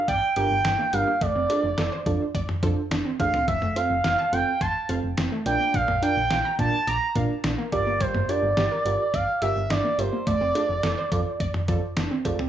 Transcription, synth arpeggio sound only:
0.08 D5
0.36 G4
0.65 D4
0.79 A#3
0.93 G3
1.07 A#3
1.21 A3
1.35 C4
1.50 D4
1.78 A4
1.92 C5
2.35 D5
2.63 A4
2.91 D4
3.05 C4
3.19 A3
3.34 C4
3.48 F3
3.62 A3
3.76 C4
4.04 F5
4.19 A5
4.61 C6
4.89 F5
5.18 C4
5.32 A3
5.46 F3
5.60 A#3
5.74 F3
5.88 A#3
6.02 D4
6.31 F5
6.45 A#5
6.87 D6
7.16 F5
7.44 D4
7.58 A#3
7.72 G3
7.87 A#3
8.01 G3
8.15 A#3
8.29 D4
8.57 G4
8.71 A#4
9.14 D5
9.42 G4
9.70 D4
9.84 A#3
9.99 G3
10.13 A#3
10.27 A3
10.41 C4
10.55 D4
10.84 A4
10.98 C5
11.40 D5
11.69 A4
11.97 D4
12.11 C4
12.25 A3
12.39 C4

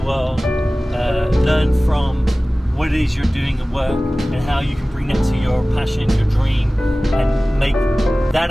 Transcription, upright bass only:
Already playing: D2
1.32 B1
3.24 E2
4.49 D2
4.81 G#1
5.14 A1
6.08 G#1
7.03 E1

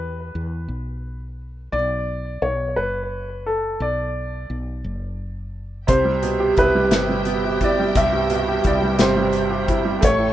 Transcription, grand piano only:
Already playing: B4
1.72 D5
2.42 C#5
2.76 B4
3.46 A4
3.82 D5
5.89 C5
6.59 B4
7.64 D5
7.97 E5
8.67 D5
9.02 C5
10.04 C#5

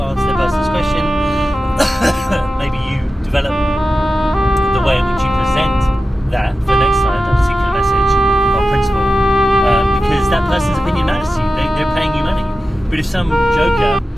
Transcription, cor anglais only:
0.16 G4
0.36 F4
0.51 D#4
0.79 D4
1.53 C4
3.49 D4
3.78 D#4
4.34 G4
4.79 F4
4.83 D#4
4.92 F4
5.18 C4
6.68 G4
7.09 F4
7.73 G4
8.58 G#4
8.86 G#4
8.93 G4
10.00 G#4
10.19 G4
10.34 F4
10.48 D#4
10.61 D4
10.74 C4
10.85 D#4
10.95 C4
11.08 D4
11.22 D#4
11.28 F4
11.35 D#4
13.30 A#4
13.77 G#4
13.92 G4

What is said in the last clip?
answer that person's question. Maybe you develop the way in which you present that for next time, that particular message or principle, um, because that person's opinion matters to you. They, they're paying you money. But if some joker